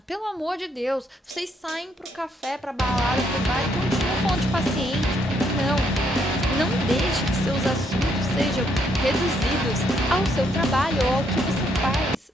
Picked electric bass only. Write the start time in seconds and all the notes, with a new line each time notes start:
2.79 B0
2.89 B0
2.98 C1
3.16 F#1
3.35 B0
3.45 D#1
3.63 B0
3.73 B0
3.82 B0
3.91 B0
4.01 B0
4.19 B0
4.29 B0
4.37 B0
4.56 B0
4.66 B0
4.94 B0
5.03 D#1
5.14 B0
5.32 B0
5.41 B0
5.50 B0
5.59 B0
5.68 B0
5.78 B0
5.87 B0
5.96 C1
6.14 F#1
6.33 B0
6.43 D#1
6.62 B0
6.71 B0
6.80 B0
6.90 B0
6.99 B0
7.18 B0
7.27 B0
7.37 B0
7.55 B0
7.64 B0
7.93 B0
8.02 D#1
8.10 B0
8.30 B0
8.39 B0
8.48 B0
8.57 B0
8.66 B0
8.76 B0
8.85 B0
8.95 C1
9.12 F#1
9.31 B0
9.42 D#1
9.60 B0
9.69 B0
9.78 B0
9.88 B0
9.97 B0
10.16 B0
10.26 B0
10.34 B0
10.54 B0
10.63 B0
10.91 B0
11.01 D#1
11.10 B0
11.29 B0
11.39 B0
11.48 B0
11.57 B0
11.66 B0
11.75 B0
11.86 B0
11.94 C1